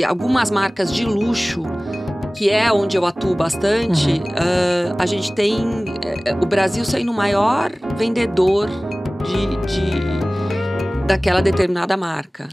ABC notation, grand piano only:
X:1
M:4/4
L:1/16
Q:1/4=206
K:Ab
V:1 name="Grand piano"
z16 | z12 a2 e2 | z16 | z6 e2 f2 g2 a4 |
z16 | z16 | z16 | z16 |
z16 | z16 |]
V:2 name="Grand piano"
z2 [A,,G,B,CE]2 z [A,,G,B,CE]3 z3 [B,,A,CDF]3 z2 | [E,,G,B,DF]4 z2 [E,,G,B,DF] [E,,G,B,DF] z [A,,G,B,CE]6 z | z2 [A,,G,B,CE]2 z [A,,G,B,CE]3 z3 [B,,A,CDF]3 z2 | [E,,G,B,DF]4 z2 [E,,G,B,DF] [E,,G,B,DF] z [A,,G,B,CE]6 z |
z2 [A,,G,B,CE]2 z [A,,G,B,CE]3 z3 [B,,A,CDF]3 z2 | [E,,G,B,DF]4 z2 [E,,G,B,DF] [E,,G,B,DF] z [A,,G,B,CE]6 z | z2 [A,,G,B,CE]2 z [A,,G,B,CE]3 z3 [B,,A,CDF]3 z2 | [E,,G,B,DF]4 z2 [E,,G,B,DF] [E,,G,B,DF] z [A,,G,B,CE]6 z |
[F,B,CE]4 z [F,B,CE]3 z2 [F,B,CE]3 z [F,B,CE]2 | z3 [G,B,DF]3 z [G,B,DF] z4 [G,B,C=E]3 z |]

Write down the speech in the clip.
Algumas marcas de luxo. Que é onde eu atuo bastante, Uhum. ah, a gente tem eh, o Brasil sendo o maior vendedor de, de daquela determinada marca.